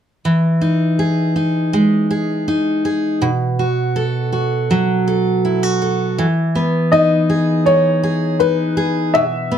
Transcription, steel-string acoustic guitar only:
0.25 3.62 E3 medium
0.61 1.35 D#4 soft
0.99 2.09 G#4 soft
1.36 2.47 D#4 soft
1.73 3.29 G#3 medium
2.11 2.84 G#4 medium
2.48 3.29 D#4 medium
2.85 3.29 G#4 medium
3.22 6.18 B2 medium
3.59 4.31 F#4 soft
3.96 5.06 A4 medium
4.32 5.44 F#4 soft
4.71 6.26 F#3 medium
5.08 5.81 A4 medium
5.45 5.63 E4 medium
5.63 6.26 F#4 soft
5.82 6.26 A4 medium
6.18 9.58 E3 medium
6.55 9.51 B3 soft
6.92 7.65 D#4 soft
7.30 8.02 G#4 medium
7.66 8.39 D#4 medium
8.03 8.76 G#4 medium
8.40 9.22 D#4 medium
8.77 9.22 G#4 medium
9.15 9.58 B2 medium
9.51 9.58 B3 soft

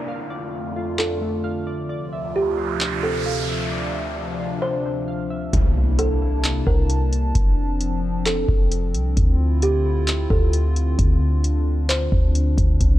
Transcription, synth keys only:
0.08 1.43 F5 medium
0.30 1.66 D5 medium
0.76 1.90 F4 medium
0.99 1.90 D4 medium
1.21 1.90 A3 medium
1.44 1.90 F5 loud
1.67 1.88 D5 medium
1.89 3.26 D5 medium
2.13 3.47 E5 medium
2.58 3.94 F4 medium
2.80 4.17 D4 medium
3.04 4.40 C4 medium
3.26 4.62 F5 medium
3.49 3.94 E5 medium
3.72 5.08 D5 loud
3.95 5.29 E5 medium
4.40 5.53 F4 medium
4.62 5.53 D4 medium
4.85 5.53 C4 medium
5.08 5.53 F5 medium
5.30 5.53 E5 medium

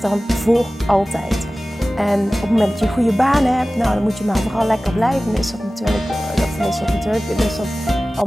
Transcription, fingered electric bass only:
0.00 0.16 D#2 medium
0.29 0.50 D#2 medium
0.55 0.76 D#2 medium
0.80 1.01 D#2 medium
1.05 1.26 D#2 medium
1.31 1.52 D#2 medium
1.56 1.77 D#2 medium
1.82 2.23 F2 medium
2.32 2.53 F2 medium
2.57 2.78 F2 medium
2.83 3.04 F2 loud
3.08 3.29 F2 loud
3.34 3.55 F2 medium
3.59 3.80 F2 medium
3.84 4.26 C2 medium
4.35 4.56 C2 medium
4.61 4.81 C2 medium
4.86 5.07 A#1 medium
5.11 5.32 A#1 medium
5.87 6.08 D#2 loud
6.12 6.33 D#2 medium
6.37 6.58 D#2 loud
6.63 6.83 D#2 medium
6.88 7.09 D#2 loud
7.13 7.34 D#2 loud
7.39 7.59 D#2 medium
7.64 7.84 D#2 loud
7.89 8.10 C2 loud
8.14 8.22 C2 medium

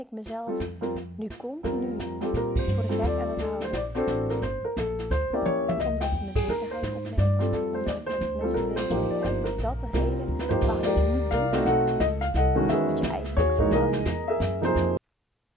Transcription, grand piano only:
0.47 0.59 G3 soft
0.47 0.59 C4 soft
0.47 0.59 F4 soft
0.47 0.60 A4 medium
0.81 0.93 G3 soft
0.81 0.93 C4 soft
0.81 0.94 F4 soft
0.81 0.94 A#4 medium
1.63 2.16 G3 medium
1.63 2.16 C4 soft
1.63 2.16 F4 soft
1.63 2.16 A#4 medium
2.21 2.66 G3 medium
2.21 2.66 C4 medium
2.21 2.66 F4 soft
2.21 2.66 G4 medium
2.21 2.29 A4 medium
2.37 2.55 A#4 medium
2.59 2.89 C5 medium
2.89 3.34 G3 medium
2.89 3.35 C4 medium
2.89 3.34 F4 medium
2.89 3.35 A4 medium
3.07 3.40 D5 medium
3.40 3.60 A4 medium
3.64 3.74 C5 medium
3.76 3.81 D5 medium
3.95 4.39 C4 medium
3.95 4.39 D4 medium
3.95 4.39 F#4 medium
3.95 4.40 A4 medium
3.95 4.28 C5 medium
4.30 4.41 A#4 medium
4.42 4.62 C5 medium
4.64 4.76 A#4 medium
4.78 5.09 A4 medium
5.11 5.32 C5 medium
5.33 5.77 A#3 medium
5.33 5.77 C#4 medium
5.33 5.78 E4 soft
5.33 5.78 G4 medium
5.33 5.44 D5 medium
5.45 5.69 C#5 medium
5.68 5.79 E5 medium
5.80 6.02 D#5 medium
6.01 6.36 G5 medium
6.36 6.49 G#4 medium
6.50 6.71 A#4 medium
6.71 7.03 C5 medium
7.18 7.53 D5 medium
7.39 7.84 G3 medium
7.39 7.84 C4 medium
7.39 7.84 F4 soft
7.39 7.51 A4 medium
7.53 7.76 A4 medium
7.74 7.85 C5 medium
7.86 7.91 D5 medium
8.06 8.43 C5 medium
8.41 8.88 G3 medium
8.41 8.88 C4 medium
8.41 8.88 F4 medium
8.41 8.43 A4 medium
8.41 8.88 A4 medium
8.54 8.75 A#4 medium
8.76 9.09 C5 medium
8.90 9.42 F3 medium
8.90 9.42 A#3 medium
8.90 9.42 D#4 medium
8.90 9.43 G4 medium
9.10 9.24 D5 medium
9.22 9.46 C5 medium
9.44 9.93 A#4 medium
9.93 10.45 G3 medium
9.93 10.45 C4 medium
9.93 10.45 F4 medium
9.93 10.45 A#4 medium
10.40 10.49 B4 medium
10.49 10.94 F3 medium
10.49 10.95 A#3 medium
10.49 10.95 D#4 medium
10.49 10.84 G4 medium
10.49 10.85 C5 medium
10.84 11.29 G4 medium
10.84 11.29 A#4 medium
10.84 11.32 D5 medium
11.31 11.64 A#4 medium
11.31 11.64 D5 medium
11.31 11.66 F5 medium
11.52 11.97 A3 medium
11.52 11.97 C4 medium
11.52 11.97 D#4 medium
11.52 11.98 F#4 medium
11.66 12.19 A4 medium
11.66 11.99 D#5 medium
11.66 11.98 F#5 loud
12.00 12.05 D#5 medium
12.21 12.26 F5 medium
12.36 12.68 A4 medium
12.36 12.68 D#5 medium
12.36 12.71 F#5 medium
12.55 13.00 D#3 medium
12.55 13.00 G#3 medium
12.55 13.00 C#4 medium
12.55 13.01 F#4 medium
12.69 13.35 G#4 medium
12.69 13.35 B4 medium
12.69 13.34 E5 medium
13.37 13.70 F#4 medium
13.37 13.70 G#4 medium
13.37 13.72 C#5 medium
13.59 14.03 E3 medium
13.59 14.03 G#3 medium
13.59 14.04 A#3 medium
13.59 14.04 D#4 medium
13.72 14.25 G#4 medium
13.72 14.25 A#4 medium
13.72 14.30 D#5 medium
14.28 14.65 G#4 medium
14.28 14.73 A#4 medium
14.28 14.60 E5 medium
14.61 14.97 C3 medium
14.61 14.97 F3 medium
14.61 14.97 A#3 medium
14.61 14.65 D#4 medium
14.61 14.95 C5 medium
14.66 14.97 D#4 medium
14.66 14.97 G#4 medium

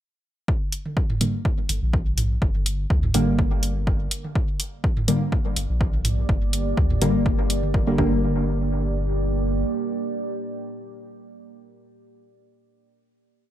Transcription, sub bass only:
1.69 1.79 G1 loud
1.82 2.37 A#1 loud
2.42 2.86 G1 loud
2.90 3.09 D2 loud
3.14 4.07 G1 medium
5.56 5.66 G1 loud
5.69 6.24 A#1 loud
6.29 6.73 G1 loud
6.77 6.96 D2 loud
7.02 7.94 G1 medium
7.98 9.64 G1 loud

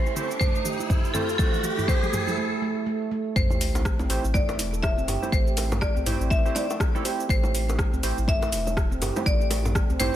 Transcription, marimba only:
0.00 0.38 C5 loud
0.40 1.10 C5 loud
1.14 1.25 A4 medium
1.38 1.84 A4 loud
1.88 2.34 C5 loud
3.36 4.37 C5 loud
4.34 4.85 D5 loud
4.83 5.34 E5 loud
5.32 5.83 C5 loud
5.81 6.32 D5 loud
6.30 6.56 E5 loud
6.55 7.01 D5 medium
7.30 8.31 C5 loud
8.29 9.23 E5 loud
9.26 10.02 D5 loud
10.00 10.15 C5 medium

